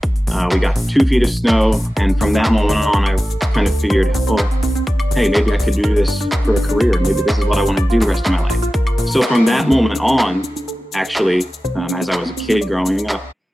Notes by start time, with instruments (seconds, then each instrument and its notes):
0.03 kick, closed hi-hat
0.16 closed hi-hat
0.27 analog synth bass A#1, open hi-hat
0.40 closed hi-hat
0.51 kick, clap, closed hi-hat
0.64 closed hi-hat
0.76 analog synth bass A#1, open hi-hat
0.88 closed hi-hat
1.00 kick, closed hi-hat
1.12 closed hi-hat
1.24 analog synth bass A#1, open hi-hat
1.37 closed hi-hat
1.48 kick, clap, closed hi-hat
1.61 closed hi-hat
1.72 analog synth bass A#1, open hi-hat
1.85 closed hi-hat
1.97 synth arpeggio sound A4, kick, closed hi-hat, shaker
2.09 synth arpeggio sound D4, closed hi-hat
2.21 analog synth bass D2, synth arpeggio sound D4, open hi-hat, shaker
2.33 synth arpeggio sound D4, closed hi-hat, shaker
2.45 synth arpeggio sound A4, kick, clap, closed hi-hat, shaker
2.58 synth arpeggio sound D4, closed hi-hat
2.69 analog synth bass D2, synth arpeggio sound D4, open hi-hat, shaker
2.82 synth arpeggio sound D4, closed hi-hat, shaker
2.93 synth arpeggio sound A4, kick, closed hi-hat, shaker
3.06 closed hi-hat, high woodblock
3.18 analog synth bass A1, open hi-hat, shaker
3.30 closed hi-hat, shaker
3.42 kick, clap, closed hi-hat, shaker
3.54 closed hi-hat, high woodblock
3.66 analog synth bass D2, open hi-hat, shaker
3.79 closed hi-hat, shaker
3.90 synth arpeggio sound C5, kick, closed hi-hat, shaker
4.03 synth arpeggio sound C4, closed hi-hat
4.14 analog synth bass C2, synth arpeggio sound C4, open hi-hat, shaker
4.27 synth arpeggio sound C4, closed hi-hat, shaker
4.38 synth arpeggio sound C5, kick, clap, closed hi-hat, shaker
4.51 synth arpeggio sound C4, closed hi-hat
4.63 analog synth bass C2, synth arpeggio sound C4, open hi-hat, shaker
4.75 synth arpeggio sound C4, closed hi-hat, shaker
4.87 synth arpeggio sound D5, kick, closed hi-hat, shaker
5.00 closed hi-hat, high woodblock
5.11 analog synth bass G1, open hi-hat, shaker
5.24 closed hi-hat, shaker
5.35 kick, clap, closed hi-hat, shaker
5.48 closed hi-hat, high woodblock
5.60 analog synth bass C2, open hi-hat, shaker
5.72 closed hi-hat, shaker
5.84 synth arpeggio sound A#4, kick, closed hi-hat, shaker
5.96 synth arpeggio sound D4, closed hi-hat
6.08 analog synth bass G1, synth arpeggio sound D4, open hi-hat, shaker
6.21 synth arpeggio sound D4, closed hi-hat, shaker
6.32 synth arpeggio sound A#4, kick, clap, closed hi-hat, shaker
6.45 synth arpeggio sound D4, closed hi-hat
6.56 analog synth bass G1, synth arpeggio sound D4, open hi-hat, shaker
6.69 synth arpeggio sound D4, closed hi-hat, shaker
6.81 synth arpeggio sound C5, kick, closed hi-hat, shaker
6.93 closed hi-hat, high woodblock
7.05 analog synth bass D2, open hi-hat, shaker
7.17 closed hi-hat, shaker
7.29 kick, clap, closed hi-hat, shaker
7.41 closed hi-hat, high woodblock
7.53 analog synth bass G1, open hi-hat, shaker
7.66 closed hi-hat, shaker
7.77 synth arpeggio sound D5, kick, closed hi-hat, shaker
7.90 synth arpeggio sound F4, closed hi-hat
8.01 analog synth bass A#1, synth arpeggio sound F4, clap, open hi-hat, shaker
8.14 synth arpeggio sound F4, closed hi-hat, shaker
8.26 synth arpeggio sound C5, kick, clap, closed hi-hat, shaker
8.38 synth arpeggio sound F4, closed hi-hat
8.50 analog synth bass A#1, synth arpeggio sound F4, open hi-hat, shaker
8.62 synth arpeggio sound F4, closed hi-hat, shaker
8.74 synth arpeggio sound A#4, kick, closed hi-hat, shaker
8.87 closed hi-hat, high woodblock
8.98 analog synth bass A#1, open hi-hat, shaker
9.11 open hi-hat, shaker
9.22 clap, closed hi-hat, shaker
9.35 closed hi-hat, high woodblock
9.47 open hi-hat, high tom, shaker
9.59 closed hi-hat, mid tom, shaker
9.71 analog synth bass D2, synth arpeggio sound A4, shaker
9.83 synth arpeggio sound D4
9.95 synth arpeggio sound D4, shaker
10.08 synth arpeggio sound D4, shaker
10.19 synth arpeggio sound A4, clap, shaker
10.32 synth arpeggio sound D4
10.43 synth arpeggio sound D4, shaker
10.56 synth arpeggio sound D4, shaker
10.68 synth arpeggio sound A4, shaker
10.92 shaker
11.05 shaker
11.16 clap, shaker
11.41 shaker
11.53 shaker
11.64 analog synth bass C2, synth arpeggio sound C5, shaker
11.77 synth arpeggio sound C4
11.89 synth arpeggio sound C4, shaker
12.01 synth arpeggio sound C4, shaker
12.13 synth arpeggio sound C5, clap, shaker
12.25 synth arpeggio sound C4
12.37 synth arpeggio sound C4, shaker
12.49 synth arpeggio sound C4, shaker
12.61 synth arpeggio sound D5, shaker
12.86 shaker
12.99 shaker
13.09 clap, shaker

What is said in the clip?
Uh, we got two feet of snow. And from that moment on, I kind of figured, oh, hey, maybe I could do this for a career. Maybe this is what I want to do the rest of my life. So from that moment on, actually, um, as I was a kid growing up,